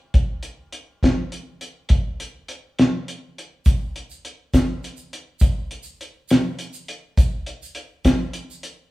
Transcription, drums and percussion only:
0, 0, Header, 1, 2, 480
1, 0, Start_track
1, 0, Tempo, 584226
1, 125, Time_signature, 6, 3, 24, 8
1, 7314, End_track
2, 0, Start_track
2, 0, Title_t, "Drums"
2, 115, Note_on_c, 9, 42, 79
2, 117, Note_on_c, 9, 36, 100
2, 197, Note_off_c, 9, 42, 0
2, 199, Note_off_c, 9, 36, 0
2, 350, Note_on_c, 9, 42, 65
2, 432, Note_off_c, 9, 42, 0
2, 595, Note_on_c, 9, 42, 66
2, 678, Note_off_c, 9, 42, 0
2, 844, Note_on_c, 9, 36, 63
2, 848, Note_on_c, 9, 42, 78
2, 855, Note_on_c, 9, 38, 98
2, 926, Note_off_c, 9, 36, 0
2, 930, Note_off_c, 9, 42, 0
2, 937, Note_off_c, 9, 38, 0
2, 1085, Note_on_c, 9, 42, 65
2, 1167, Note_off_c, 9, 42, 0
2, 1323, Note_on_c, 9, 42, 68
2, 1405, Note_off_c, 9, 42, 0
2, 1552, Note_on_c, 9, 42, 88
2, 1563, Note_on_c, 9, 36, 101
2, 1634, Note_off_c, 9, 42, 0
2, 1645, Note_off_c, 9, 36, 0
2, 1808, Note_on_c, 9, 42, 69
2, 1890, Note_off_c, 9, 42, 0
2, 2041, Note_on_c, 9, 42, 71
2, 2123, Note_off_c, 9, 42, 0
2, 2289, Note_on_c, 9, 42, 82
2, 2296, Note_on_c, 9, 38, 88
2, 2372, Note_off_c, 9, 42, 0
2, 2378, Note_off_c, 9, 38, 0
2, 2532, Note_on_c, 9, 42, 69
2, 2614, Note_off_c, 9, 42, 0
2, 2780, Note_on_c, 9, 42, 69
2, 2862, Note_off_c, 9, 42, 0
2, 3001, Note_on_c, 9, 82, 88
2, 3006, Note_on_c, 9, 42, 94
2, 3007, Note_on_c, 9, 36, 104
2, 3083, Note_off_c, 9, 82, 0
2, 3088, Note_off_c, 9, 42, 0
2, 3089, Note_off_c, 9, 36, 0
2, 3251, Note_on_c, 9, 42, 64
2, 3333, Note_off_c, 9, 42, 0
2, 3370, Note_on_c, 9, 82, 65
2, 3452, Note_off_c, 9, 82, 0
2, 3490, Note_on_c, 9, 42, 66
2, 3573, Note_off_c, 9, 42, 0
2, 3727, Note_on_c, 9, 36, 68
2, 3727, Note_on_c, 9, 42, 78
2, 3732, Note_on_c, 9, 82, 88
2, 3733, Note_on_c, 9, 38, 87
2, 3809, Note_off_c, 9, 36, 0
2, 3809, Note_off_c, 9, 42, 0
2, 3814, Note_off_c, 9, 82, 0
2, 3816, Note_off_c, 9, 38, 0
2, 3970, Note_on_c, 9, 82, 29
2, 3979, Note_on_c, 9, 42, 59
2, 4053, Note_off_c, 9, 82, 0
2, 4061, Note_off_c, 9, 42, 0
2, 4082, Note_on_c, 9, 82, 70
2, 4164, Note_off_c, 9, 82, 0
2, 4216, Note_on_c, 9, 42, 65
2, 4298, Note_off_c, 9, 42, 0
2, 4433, Note_on_c, 9, 82, 96
2, 4448, Note_on_c, 9, 36, 106
2, 4449, Note_on_c, 9, 42, 87
2, 4515, Note_off_c, 9, 82, 0
2, 4530, Note_off_c, 9, 36, 0
2, 4531, Note_off_c, 9, 42, 0
2, 4690, Note_on_c, 9, 42, 58
2, 4772, Note_off_c, 9, 42, 0
2, 4789, Note_on_c, 9, 82, 68
2, 4871, Note_off_c, 9, 82, 0
2, 4937, Note_on_c, 9, 42, 66
2, 5019, Note_off_c, 9, 42, 0
2, 5165, Note_on_c, 9, 82, 89
2, 5181, Note_on_c, 9, 42, 80
2, 5187, Note_on_c, 9, 38, 88
2, 5247, Note_off_c, 9, 82, 0
2, 5263, Note_off_c, 9, 42, 0
2, 5269, Note_off_c, 9, 38, 0
2, 5411, Note_on_c, 9, 42, 68
2, 5415, Note_on_c, 9, 82, 26
2, 5493, Note_off_c, 9, 42, 0
2, 5497, Note_off_c, 9, 82, 0
2, 5531, Note_on_c, 9, 82, 64
2, 5613, Note_off_c, 9, 82, 0
2, 5656, Note_on_c, 9, 42, 75
2, 5738, Note_off_c, 9, 42, 0
2, 5895, Note_on_c, 9, 36, 109
2, 5895, Note_on_c, 9, 42, 98
2, 5900, Note_on_c, 9, 82, 86
2, 5977, Note_off_c, 9, 36, 0
2, 5977, Note_off_c, 9, 42, 0
2, 5983, Note_off_c, 9, 82, 0
2, 6133, Note_on_c, 9, 42, 73
2, 6215, Note_off_c, 9, 42, 0
2, 6265, Note_on_c, 9, 82, 72
2, 6347, Note_off_c, 9, 82, 0
2, 6366, Note_on_c, 9, 42, 74
2, 6448, Note_off_c, 9, 42, 0
2, 6611, Note_on_c, 9, 42, 90
2, 6613, Note_on_c, 9, 36, 66
2, 6615, Note_on_c, 9, 82, 90
2, 6618, Note_on_c, 9, 38, 102
2, 6693, Note_off_c, 9, 42, 0
2, 6695, Note_off_c, 9, 36, 0
2, 6697, Note_off_c, 9, 82, 0
2, 6700, Note_off_c, 9, 38, 0
2, 6848, Note_on_c, 9, 42, 68
2, 6859, Note_on_c, 9, 82, 26
2, 6930, Note_off_c, 9, 42, 0
2, 6941, Note_off_c, 9, 82, 0
2, 6988, Note_on_c, 9, 82, 65
2, 7070, Note_off_c, 9, 82, 0
2, 7092, Note_on_c, 9, 42, 68
2, 7174, Note_off_c, 9, 42, 0
2, 7314, End_track
0, 0, End_of_file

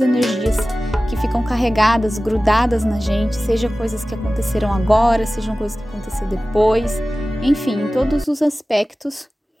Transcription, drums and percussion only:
0, 0, Header, 1, 2, 480
1, 0, Start_track
1, 0, Key_signature, 3, "major"
1, 0, Tempo, 472441
1, 1186, Time_signature, 4, 2, 24, 8
1, 8371, End_track
2, 0, Start_track
2, 0, Title_t, "Drums"
2, 224, Note_on_c, 9, 42, 88
2, 234, Note_on_c, 9, 38, 112
2, 326, Note_off_c, 9, 42, 0
2, 335, Note_off_c, 9, 38, 0
2, 466, Note_on_c, 9, 36, 99
2, 466, Note_on_c, 9, 42, 63
2, 547, Note_off_c, 9, 42, 0
2, 547, Note_on_c, 9, 42, 64
2, 568, Note_off_c, 9, 36, 0
2, 594, Note_on_c, 9, 37, 100
2, 627, Note_off_c, 9, 42, 0
2, 627, Note_on_c, 9, 42, 63
2, 695, Note_off_c, 9, 37, 0
2, 706, Note_off_c, 9, 42, 0
2, 706, Note_on_c, 9, 42, 71
2, 808, Note_off_c, 9, 42, 0
2, 949, Note_on_c, 9, 36, 93
2, 951, Note_on_c, 9, 37, 103
2, 1051, Note_off_c, 9, 36, 0
2, 1053, Note_off_c, 9, 37, 0
2, 8371, End_track
0, 0, End_of_file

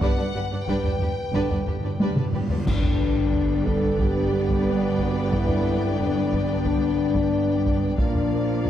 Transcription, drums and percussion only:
0, 0, Header, 1, 3, 480
1, 0, Start_track
1, 0, Key_signature, 1, "major"
1, 0, Tempo, 664452
1, 9, Time_signature, 4, 2, 24, 8
1, 6279, End_track
2, 0, Start_track
2, 0, Title_t, "Taiko and cinematic ensemble drums"
2, 6, Note_on_c, 9, 41, 87
2, 78, Note_off_c, 9, 41, 0
2, 489, Note_on_c, 9, 41, 69
2, 561, Note_off_c, 9, 41, 0
2, 605, Note_on_c, 9, 43, 46
2, 678, Note_off_c, 9, 43, 0
2, 727, Note_on_c, 9, 43, 54
2, 799, Note_off_c, 9, 43, 0
2, 962, Note_on_c, 9, 41, 73
2, 1035, Note_off_c, 9, 41, 0
2, 1084, Note_on_c, 9, 43, 45
2, 1156, Note_off_c, 9, 43, 0
2, 1208, Note_on_c, 9, 43, 52
2, 1281, Note_off_c, 9, 43, 0
2, 1444, Note_on_c, 9, 48, 81
2, 1517, Note_off_c, 9, 48, 0
2, 1566, Note_on_c, 9, 47, 79
2, 1638, Note_off_c, 9, 47, 0
2, 1682, Note_on_c, 9, 45, 80
2, 1754, Note_off_c, 9, 45, 0
2, 1803, Note_on_c, 9, 43, 86
2, 1875, Note_off_c, 9, 43, 0
2, 1927, Note_on_c, 9, 41, 90
2, 1999, Note_off_c, 9, 41, 0
2, 2044, Note_on_c, 9, 43, 46
2, 2116, Note_off_c, 9, 43, 0
2, 2403, Note_on_c, 9, 43, 58
2, 2475, Note_off_c, 9, 43, 0
2, 2643, Note_on_c, 9, 41, 77
2, 2716, Note_off_c, 9, 41, 0
2, 2884, Note_on_c, 9, 41, 76
2, 2956, Note_off_c, 9, 41, 0
2, 3246, Note_on_c, 9, 41, 74
2, 3318, Note_off_c, 9, 41, 0
2, 3604, Note_on_c, 9, 41, 69
2, 3677, Note_off_c, 9, 41, 0
2, 3842, Note_on_c, 9, 41, 85
2, 3915, Note_off_c, 9, 41, 0
2, 3965, Note_on_c, 9, 43, 46
2, 4037, Note_off_c, 9, 43, 0
2, 4325, Note_on_c, 9, 43, 56
2, 4398, Note_off_c, 9, 43, 0
2, 4570, Note_on_c, 9, 41, 74
2, 4642, Note_off_c, 9, 41, 0
2, 4809, Note_on_c, 9, 41, 77
2, 4881, Note_off_c, 9, 41, 0
2, 5165, Note_on_c, 9, 41, 78
2, 5237, Note_off_c, 9, 41, 0
2, 5530, Note_on_c, 9, 41, 72
2, 5602, Note_off_c, 9, 41, 0
2, 5767, Note_on_c, 9, 41, 81
2, 5839, Note_off_c, 9, 41, 0
2, 5889, Note_on_c, 9, 43, 46
2, 5961, Note_off_c, 9, 43, 0
2, 6247, Note_on_c, 9, 43, 54
2, 6279, Note_off_c, 9, 43, 0
2, 6279, End_track
3, 0, Start_track
3, 0, Title_t, "Drums"
3, 1931, Note_on_c, 9, 35, 68
3, 1931, Note_on_c, 9, 49, 67
3, 2003, Note_off_c, 9, 35, 0
3, 2003, Note_off_c, 9, 49, 0
3, 6279, End_track
0, 0, End_of_file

